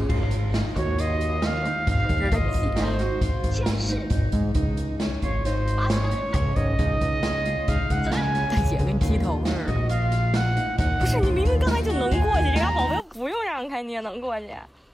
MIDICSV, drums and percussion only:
0, 0, Header, 1, 2, 480
1, 0, Start_track
1, 0, Tempo, 445104
1, 100, Time_signature, 5, 2, 24, 8
1, 14018, End_track
2, 0, Start_track
2, 0, Title_t, "Drums"
2, 102, Note_on_c, 9, 36, 85
2, 103, Note_on_c, 9, 49, 72
2, 210, Note_off_c, 9, 36, 0
2, 211, Note_off_c, 9, 49, 0
2, 333, Note_on_c, 9, 42, 49
2, 441, Note_off_c, 9, 42, 0
2, 582, Note_on_c, 9, 38, 83
2, 582, Note_on_c, 9, 42, 60
2, 690, Note_off_c, 9, 38, 0
2, 690, Note_off_c, 9, 42, 0
2, 822, Note_on_c, 9, 36, 48
2, 823, Note_on_c, 9, 42, 51
2, 930, Note_off_c, 9, 36, 0
2, 930, Note_off_c, 9, 42, 0
2, 1061, Note_on_c, 9, 42, 67
2, 1169, Note_off_c, 9, 42, 0
2, 1302, Note_on_c, 9, 42, 54
2, 1410, Note_off_c, 9, 42, 0
2, 1533, Note_on_c, 9, 38, 97
2, 1533, Note_on_c, 9, 42, 67
2, 1641, Note_off_c, 9, 38, 0
2, 1641, Note_off_c, 9, 42, 0
2, 1782, Note_on_c, 9, 42, 47
2, 1890, Note_off_c, 9, 42, 0
2, 2017, Note_on_c, 9, 42, 68
2, 2020, Note_on_c, 9, 36, 92
2, 2125, Note_off_c, 9, 42, 0
2, 2127, Note_off_c, 9, 36, 0
2, 2255, Note_on_c, 9, 42, 50
2, 2261, Note_on_c, 9, 36, 74
2, 2363, Note_off_c, 9, 42, 0
2, 2368, Note_off_c, 9, 36, 0
2, 2496, Note_on_c, 9, 42, 70
2, 2500, Note_on_c, 9, 36, 86
2, 2604, Note_off_c, 9, 42, 0
2, 2608, Note_off_c, 9, 36, 0
2, 2739, Note_on_c, 9, 42, 51
2, 2741, Note_on_c, 9, 36, 63
2, 2847, Note_off_c, 9, 42, 0
2, 2849, Note_off_c, 9, 36, 0
2, 2981, Note_on_c, 9, 38, 85
2, 2981, Note_on_c, 9, 42, 68
2, 3089, Note_off_c, 9, 38, 0
2, 3089, Note_off_c, 9, 42, 0
2, 3222, Note_on_c, 9, 38, 26
2, 3222, Note_on_c, 9, 42, 49
2, 3330, Note_off_c, 9, 38, 0
2, 3330, Note_off_c, 9, 42, 0
2, 3466, Note_on_c, 9, 36, 87
2, 3466, Note_on_c, 9, 38, 27
2, 3466, Note_on_c, 9, 42, 77
2, 3574, Note_off_c, 9, 36, 0
2, 3574, Note_off_c, 9, 38, 0
2, 3574, Note_off_c, 9, 42, 0
2, 3706, Note_on_c, 9, 36, 65
2, 3706, Note_on_c, 9, 42, 61
2, 3813, Note_off_c, 9, 42, 0
2, 3814, Note_off_c, 9, 36, 0
2, 3947, Note_on_c, 9, 38, 107
2, 3947, Note_on_c, 9, 42, 84
2, 4055, Note_off_c, 9, 38, 0
2, 4055, Note_off_c, 9, 42, 0
2, 4189, Note_on_c, 9, 42, 51
2, 4297, Note_off_c, 9, 42, 0
2, 4420, Note_on_c, 9, 42, 76
2, 4429, Note_on_c, 9, 36, 94
2, 4528, Note_off_c, 9, 42, 0
2, 4537, Note_off_c, 9, 36, 0
2, 4659, Note_on_c, 9, 42, 56
2, 4668, Note_on_c, 9, 36, 65
2, 4766, Note_off_c, 9, 42, 0
2, 4776, Note_off_c, 9, 36, 0
2, 4901, Note_on_c, 9, 42, 66
2, 4910, Note_on_c, 9, 36, 90
2, 5009, Note_off_c, 9, 42, 0
2, 5018, Note_off_c, 9, 36, 0
2, 5145, Note_on_c, 9, 42, 54
2, 5253, Note_off_c, 9, 42, 0
2, 5389, Note_on_c, 9, 38, 77
2, 5389, Note_on_c, 9, 42, 63
2, 5496, Note_off_c, 9, 38, 0
2, 5496, Note_off_c, 9, 42, 0
2, 5631, Note_on_c, 9, 42, 44
2, 5636, Note_on_c, 9, 36, 53
2, 5739, Note_off_c, 9, 42, 0
2, 5743, Note_off_c, 9, 36, 0
2, 5878, Note_on_c, 9, 38, 28
2, 5878, Note_on_c, 9, 42, 67
2, 5986, Note_off_c, 9, 38, 0
2, 5986, Note_off_c, 9, 42, 0
2, 6119, Note_on_c, 9, 42, 55
2, 6227, Note_off_c, 9, 42, 0
2, 6360, Note_on_c, 9, 38, 101
2, 6360, Note_on_c, 9, 42, 71
2, 6468, Note_off_c, 9, 38, 0
2, 6468, Note_off_c, 9, 42, 0
2, 6592, Note_on_c, 9, 42, 51
2, 6699, Note_off_c, 9, 42, 0
2, 6833, Note_on_c, 9, 42, 76
2, 6838, Note_on_c, 9, 36, 89
2, 6941, Note_off_c, 9, 42, 0
2, 6946, Note_off_c, 9, 36, 0
2, 7075, Note_on_c, 9, 42, 50
2, 7080, Note_on_c, 9, 36, 67
2, 7183, Note_off_c, 9, 42, 0
2, 7187, Note_off_c, 9, 36, 0
2, 7319, Note_on_c, 9, 42, 60
2, 7322, Note_on_c, 9, 36, 92
2, 7427, Note_off_c, 9, 42, 0
2, 7430, Note_off_c, 9, 36, 0
2, 7561, Note_on_c, 9, 42, 52
2, 7562, Note_on_c, 9, 36, 58
2, 7669, Note_off_c, 9, 42, 0
2, 7670, Note_off_c, 9, 36, 0
2, 7795, Note_on_c, 9, 38, 95
2, 7795, Note_on_c, 9, 42, 68
2, 7903, Note_off_c, 9, 38, 0
2, 7903, Note_off_c, 9, 42, 0
2, 8037, Note_on_c, 9, 42, 48
2, 8145, Note_off_c, 9, 42, 0
2, 8280, Note_on_c, 9, 38, 28
2, 8280, Note_on_c, 9, 42, 76
2, 8283, Note_on_c, 9, 36, 87
2, 8388, Note_off_c, 9, 38, 0
2, 8388, Note_off_c, 9, 42, 0
2, 8391, Note_off_c, 9, 36, 0
2, 8520, Note_on_c, 9, 42, 56
2, 8523, Note_on_c, 9, 36, 59
2, 8628, Note_off_c, 9, 42, 0
2, 8631, Note_off_c, 9, 36, 0
2, 8752, Note_on_c, 9, 38, 94
2, 8752, Note_on_c, 9, 42, 76
2, 8860, Note_off_c, 9, 38, 0
2, 8860, Note_off_c, 9, 42, 0
2, 9001, Note_on_c, 9, 38, 26
2, 9001, Note_on_c, 9, 42, 49
2, 9109, Note_off_c, 9, 38, 0
2, 9109, Note_off_c, 9, 42, 0
2, 9236, Note_on_c, 9, 42, 69
2, 9242, Note_on_c, 9, 36, 96
2, 9343, Note_off_c, 9, 42, 0
2, 9350, Note_off_c, 9, 36, 0
2, 9478, Note_on_c, 9, 42, 55
2, 9482, Note_on_c, 9, 36, 67
2, 9586, Note_off_c, 9, 42, 0
2, 9589, Note_off_c, 9, 36, 0
2, 9715, Note_on_c, 9, 42, 69
2, 9721, Note_on_c, 9, 36, 92
2, 9823, Note_off_c, 9, 42, 0
2, 9829, Note_off_c, 9, 36, 0
2, 9957, Note_on_c, 9, 42, 48
2, 10065, Note_off_c, 9, 42, 0
2, 10194, Note_on_c, 9, 38, 77
2, 10194, Note_on_c, 9, 42, 63
2, 10302, Note_off_c, 9, 38, 0
2, 10302, Note_off_c, 9, 42, 0
2, 10434, Note_on_c, 9, 42, 41
2, 10438, Note_on_c, 9, 36, 54
2, 10542, Note_off_c, 9, 42, 0
2, 10546, Note_off_c, 9, 36, 0
2, 10668, Note_on_c, 9, 42, 74
2, 10776, Note_off_c, 9, 42, 0
2, 10910, Note_on_c, 9, 38, 30
2, 10910, Note_on_c, 9, 42, 50
2, 11017, Note_off_c, 9, 38, 0
2, 11017, Note_off_c, 9, 42, 0
2, 11147, Note_on_c, 9, 38, 96
2, 11147, Note_on_c, 9, 42, 76
2, 11255, Note_off_c, 9, 38, 0
2, 11255, Note_off_c, 9, 42, 0
2, 11394, Note_on_c, 9, 42, 51
2, 11502, Note_off_c, 9, 42, 0
2, 11628, Note_on_c, 9, 38, 28
2, 11628, Note_on_c, 9, 42, 84
2, 11633, Note_on_c, 9, 36, 98
2, 11736, Note_off_c, 9, 38, 0
2, 11736, Note_off_c, 9, 42, 0
2, 11741, Note_off_c, 9, 36, 0
2, 11869, Note_on_c, 9, 42, 57
2, 11872, Note_on_c, 9, 36, 67
2, 11977, Note_off_c, 9, 42, 0
2, 11980, Note_off_c, 9, 36, 0
2, 12108, Note_on_c, 9, 42, 72
2, 12111, Note_on_c, 9, 36, 97
2, 12216, Note_off_c, 9, 42, 0
2, 12219, Note_off_c, 9, 36, 0
2, 12350, Note_on_c, 9, 36, 72
2, 12350, Note_on_c, 9, 42, 55
2, 12458, Note_off_c, 9, 36, 0
2, 12458, Note_off_c, 9, 42, 0
2, 12585, Note_on_c, 9, 38, 92
2, 12585, Note_on_c, 9, 42, 65
2, 12693, Note_off_c, 9, 38, 0
2, 12693, Note_off_c, 9, 42, 0
2, 12829, Note_on_c, 9, 42, 54
2, 12936, Note_off_c, 9, 42, 0
2, 13063, Note_on_c, 9, 42, 75
2, 13067, Note_on_c, 9, 36, 90
2, 13171, Note_off_c, 9, 42, 0
2, 13174, Note_off_c, 9, 36, 0
2, 13306, Note_on_c, 9, 36, 58
2, 13309, Note_on_c, 9, 42, 57
2, 13414, Note_off_c, 9, 36, 0
2, 13417, Note_off_c, 9, 42, 0
2, 13542, Note_on_c, 9, 38, 99
2, 13542, Note_on_c, 9, 42, 69
2, 13650, Note_off_c, 9, 38, 0
2, 13650, Note_off_c, 9, 42, 0
2, 13786, Note_on_c, 9, 38, 29
2, 13786, Note_on_c, 9, 42, 48
2, 13894, Note_off_c, 9, 38, 0
2, 13894, Note_off_c, 9, 42, 0
2, 14018, End_track
0, 0, End_of_file